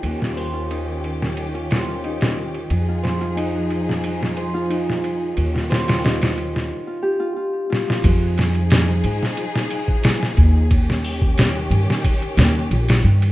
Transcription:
<<
  \new Staff \with { instrumentName = "Synth texture" } { \time 4/4 \key f \minor \tempo 4 = 90 g''1~ | g''1~ | g''2 r2 | r1 |
r1 | }
  \new Staff \with { instrumentName = "Harp" } { \time 4/4 \key f \minor r16 f'16 c''16 f'16 ees'16 r4 f'16 c''16 f'16 ees'16 r8. | r16 f'16 c''16 f'16 ees'16 r4 f'16 c''16 f'16 ees'16 r8. | r16 f'16 c''16 f'16 ees'16 r4 f'16 g'16 f'16 f'16 r16 f'16 f16 | r1 |
r1 | }
  \new Staff \with { instrumentName = "String section" } { \time 4/4 \key f \minor <ees des' g'>1 | <f ees' aes'>1 | <ees des' g'>2 r2 | <f ees' aes'>1 |
<ees des' g'>1 | }
  \new Staff \with { instrumentName = "Upright bass" } { \clef bass \time 4/4 \key f \minor ees,1 | f,1 | ees,2 r2 | f,4. aes,8 r4. ees,8~ |
ees,4. g,8 r8 ees,8 bes,,8 g,8 | }
  \new DrumStaff \with { instrumentName = "Drums" } \drummode { \time 4/4 cymr16 sn16 hho8 cymr8 cymr16 sn16 cymr16 cymr16 <cymr sn>8 cymr16 <cymr sn>8 cymr16 | cymr8 <cymr sn>16 cymr16 cymr8 cymr16 sn16 cymr16 sn16 cymr8 cymr16 sn16 cymr8 | cymr16 sn16 <cymr sn>16 <cymr sn>16 <cymr sn>16 <cymr sn>16 cymr16 sn16 r4 r8 sn16 sn16 | <bd cymr>8 <cymr sn>16 cymr16 <cymr sn>8 cymr16 sn16 cymr16 sn16 cymr16 bd16 <cymr sn>16 sn16 <bd cymr>8 |
<bd cymr>16 sn16 hho16 bd16 <cymr sn>8 cymr16 sn16 <bd cymr>16 cymr16 <cymr sn>8 cymr16 <cymr sn>8 cymr16 | }
>>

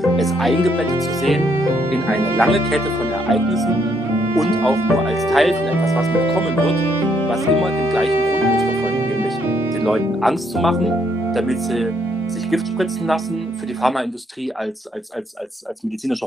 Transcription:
<<
  \new Staff \with { instrumentName = "Cello" } { \time 3/4 \key f \major \tempo 4 = 70 c'8 e'8 f'8 g'8 f'4~ | f'4 c'8 d'8 f'4 | g'4 e'4 d'8 c'8 | g'2 ees'8 r8 |
a2. | }
  \new Staff \with { instrumentName = "Upright piano" } { \time 3/4 \key f \major c''4. bes'8 c''4 | d''4 f''2 | d''4. c''8 d''4 | ees''4 g''2 |
<f, f c' f' a' f''>2. | }
  \new Staff \with { instrumentName = "Upright piano" } { \clef bass \time 3/4 \key f \major f,8 f8 c8 d8 c8 a8 | d,8 f'8 a,8 bes,8 a,8 a8 | e,8 g'8 e8 e8 e8 g8 | ees,8 g'8 bes,8 c8 bes,8 g8 |
r2. | }
>>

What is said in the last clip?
es eingebettet zu sehen in eine lange Kette von Ereignissen und auch nur als Teil von etwas, was noch kommen wird, was immer dem gleichen Grundmuster folgt, nämlich den Leuten Angst zu machen, damit sie sich Gift spritzen lassen, für die Pharmaindustrie als, als, als, als, als medizinischer